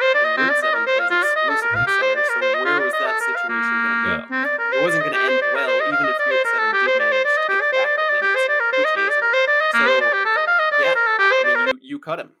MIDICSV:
0, 0, Header, 1, 2, 480
1, 0, Start_track
1, 0, Key_signature, -2, "major"
1, 0, Tempo, 487013
1, 360, Time_signature, 6, 3, 24, 8
1, 1323, Tempo, 530035
1, 2763, Tempo, 554529
1, 4683, Key_signature, -2, "minor"
1, 4683, Tempo, 520833
1, 6603, Tempo, 491803
1, 8523, Tempo, 514580
1, 9483, Tempo, 476948
1, 10977, End_track
2, 0, Start_track
2, 0, Title_t, "Oboe"
2, 0, Program_c, 0, 68
2, 10, Note_on_c, 0, 72, 59
2, 125, Note_off_c, 0, 72, 0
2, 137, Note_on_c, 0, 74, 62
2, 244, Note_on_c, 0, 75, 57
2, 259, Note_off_c, 0, 74, 0
2, 362, Note_off_c, 0, 75, 0
2, 367, Note_on_c, 0, 60, 73
2, 491, Note_on_c, 0, 74, 55
2, 505, Note_off_c, 0, 60, 0
2, 604, Note_off_c, 0, 74, 0
2, 615, Note_on_c, 0, 75, 57
2, 728, Note_on_c, 0, 70, 52
2, 742, Note_off_c, 0, 75, 0
2, 842, Note_off_c, 0, 70, 0
2, 853, Note_on_c, 0, 72, 56
2, 976, Note_on_c, 0, 77, 58
2, 991, Note_off_c, 0, 72, 0
2, 1078, Note_off_c, 0, 77, 0
2, 1084, Note_on_c, 0, 65, 69
2, 1215, Note_on_c, 0, 74, 51
2, 1230, Note_off_c, 0, 65, 0
2, 1330, Note_off_c, 0, 74, 0
2, 1336, Note_on_c, 0, 75, 57
2, 1457, Note_on_c, 0, 69, 52
2, 1470, Note_off_c, 0, 75, 0
2, 1565, Note_off_c, 0, 69, 0
2, 1571, Note_on_c, 0, 70, 55
2, 1695, Note_on_c, 0, 77, 56
2, 1709, Note_off_c, 0, 70, 0
2, 1792, Note_off_c, 0, 77, 0
2, 1797, Note_on_c, 0, 67, 66
2, 1936, Note_on_c, 0, 72, 53
2, 1949, Note_off_c, 0, 67, 0
2, 2046, Note_off_c, 0, 72, 0
2, 2051, Note_on_c, 0, 74, 51
2, 2178, Note_on_c, 0, 70, 49
2, 2192, Note_off_c, 0, 74, 0
2, 2287, Note_off_c, 0, 70, 0
2, 2293, Note_on_c, 0, 72, 45
2, 2408, Note_on_c, 0, 75, 44
2, 2421, Note_off_c, 0, 72, 0
2, 2501, Note_off_c, 0, 75, 0
2, 2506, Note_on_c, 0, 65, 62
2, 2634, Note_on_c, 0, 74, 47
2, 2647, Note_off_c, 0, 65, 0
2, 2754, Note_off_c, 0, 74, 0
2, 2759, Note_on_c, 0, 75, 45
2, 2875, Note_on_c, 0, 69, 42
2, 2888, Note_off_c, 0, 75, 0
2, 2994, Note_off_c, 0, 69, 0
2, 2999, Note_on_c, 0, 70, 49
2, 3128, Note_on_c, 0, 77, 44
2, 3141, Note_off_c, 0, 70, 0
2, 3240, Note_off_c, 0, 77, 0
2, 3246, Note_on_c, 0, 58, 50
2, 3811, Note_off_c, 0, 58, 0
2, 3958, Note_on_c, 0, 60, 45
2, 4073, Note_on_c, 0, 74, 37
2, 4086, Note_off_c, 0, 60, 0
2, 4187, Note_off_c, 0, 74, 0
2, 4193, Note_on_c, 0, 70, 39
2, 4312, Note_on_c, 0, 72, 41
2, 4325, Note_off_c, 0, 70, 0
2, 4435, Note_off_c, 0, 72, 0
2, 4441, Note_on_c, 0, 74, 45
2, 4560, Note_on_c, 0, 75, 39
2, 4573, Note_off_c, 0, 74, 0
2, 4664, Note_off_c, 0, 75, 0
2, 4669, Note_on_c, 0, 67, 62
2, 4803, Note_on_c, 0, 72, 52
2, 4817, Note_off_c, 0, 67, 0
2, 4918, Note_off_c, 0, 72, 0
2, 4927, Note_on_c, 0, 74, 46
2, 5051, Note_on_c, 0, 70, 45
2, 5064, Note_off_c, 0, 74, 0
2, 5159, Note_off_c, 0, 70, 0
2, 5165, Note_on_c, 0, 72, 49
2, 5285, Note_on_c, 0, 75, 48
2, 5299, Note_off_c, 0, 72, 0
2, 5386, Note_off_c, 0, 75, 0
2, 5392, Note_on_c, 0, 77, 62
2, 5502, Note_on_c, 0, 75, 51
2, 5516, Note_off_c, 0, 77, 0
2, 5626, Note_off_c, 0, 75, 0
2, 5640, Note_on_c, 0, 74, 50
2, 5751, Note_on_c, 0, 72, 48
2, 5765, Note_off_c, 0, 74, 0
2, 5871, Note_off_c, 0, 72, 0
2, 5876, Note_on_c, 0, 70, 53
2, 6006, Note_on_c, 0, 69, 52
2, 6020, Note_off_c, 0, 70, 0
2, 6130, Note_off_c, 0, 69, 0
2, 6137, Note_on_c, 0, 67, 62
2, 6266, Note_on_c, 0, 72, 52
2, 6280, Note_off_c, 0, 67, 0
2, 6378, Note_off_c, 0, 72, 0
2, 6382, Note_on_c, 0, 74, 49
2, 6495, Note_on_c, 0, 72, 47
2, 6509, Note_off_c, 0, 74, 0
2, 6606, Note_off_c, 0, 72, 0
2, 6616, Note_on_c, 0, 74, 52
2, 6741, Note_on_c, 0, 75, 50
2, 6755, Note_off_c, 0, 74, 0
2, 6844, Note_off_c, 0, 75, 0
2, 6849, Note_on_c, 0, 67, 62
2, 6969, Note_on_c, 0, 74, 51
2, 6983, Note_off_c, 0, 67, 0
2, 7074, Note_off_c, 0, 74, 0
2, 7080, Note_on_c, 0, 72, 50
2, 7197, Note_on_c, 0, 74, 48
2, 7212, Note_off_c, 0, 72, 0
2, 7316, Note_off_c, 0, 74, 0
2, 7326, Note_on_c, 0, 75, 56
2, 7443, Note_on_c, 0, 74, 51
2, 7458, Note_off_c, 0, 75, 0
2, 7557, Note_off_c, 0, 74, 0
2, 7563, Note_on_c, 0, 67, 67
2, 7695, Note_on_c, 0, 72, 52
2, 7709, Note_off_c, 0, 67, 0
2, 7809, Note_off_c, 0, 72, 0
2, 7821, Note_on_c, 0, 74, 53
2, 7934, Note_on_c, 0, 70, 53
2, 7949, Note_off_c, 0, 74, 0
2, 8048, Note_off_c, 0, 70, 0
2, 8057, Note_on_c, 0, 72, 51
2, 8176, Note_on_c, 0, 75, 55
2, 8190, Note_off_c, 0, 72, 0
2, 8282, Note_off_c, 0, 75, 0
2, 8288, Note_on_c, 0, 67, 61
2, 8417, Note_on_c, 0, 74, 47
2, 8431, Note_off_c, 0, 67, 0
2, 8530, Note_off_c, 0, 74, 0
2, 8537, Note_on_c, 0, 70, 56
2, 8645, Note_on_c, 0, 72, 55
2, 8659, Note_off_c, 0, 70, 0
2, 8767, Note_off_c, 0, 72, 0
2, 8778, Note_on_c, 0, 74, 57
2, 8901, Note_on_c, 0, 75, 60
2, 8915, Note_off_c, 0, 74, 0
2, 9010, Note_off_c, 0, 75, 0
2, 9015, Note_on_c, 0, 58, 74
2, 9153, Note_on_c, 0, 72, 55
2, 9167, Note_off_c, 0, 58, 0
2, 9262, Note_off_c, 0, 72, 0
2, 9273, Note_on_c, 0, 74, 59
2, 9388, Note_on_c, 0, 67, 57
2, 9402, Note_off_c, 0, 74, 0
2, 9492, Note_off_c, 0, 67, 0
2, 9502, Note_on_c, 0, 69, 58
2, 9622, Note_on_c, 0, 75, 59
2, 9637, Note_off_c, 0, 69, 0
2, 9721, Note_off_c, 0, 75, 0
2, 9727, Note_on_c, 0, 77, 72
2, 9846, Note_on_c, 0, 75, 58
2, 9861, Note_off_c, 0, 77, 0
2, 9965, Note_off_c, 0, 75, 0
2, 9971, Note_on_c, 0, 74, 66
2, 10090, Note_on_c, 0, 72, 57
2, 10105, Note_off_c, 0, 74, 0
2, 10202, Note_off_c, 0, 72, 0
2, 10208, Note_on_c, 0, 70, 69
2, 10326, Note_on_c, 0, 69, 58
2, 10341, Note_off_c, 0, 70, 0
2, 10439, Note_off_c, 0, 69, 0
2, 10445, Note_on_c, 0, 67, 83
2, 10577, Note_on_c, 0, 72, 62
2, 10592, Note_off_c, 0, 67, 0
2, 10690, Note_off_c, 0, 72, 0
2, 10699, Note_on_c, 0, 74, 68
2, 10811, Note_on_c, 0, 70, 60
2, 10826, Note_off_c, 0, 74, 0
2, 10916, Note_off_c, 0, 70, 0
2, 10922, Note_on_c, 0, 72, 63
2, 10977, Note_off_c, 0, 72, 0
2, 10977, End_track
0, 0, End_of_file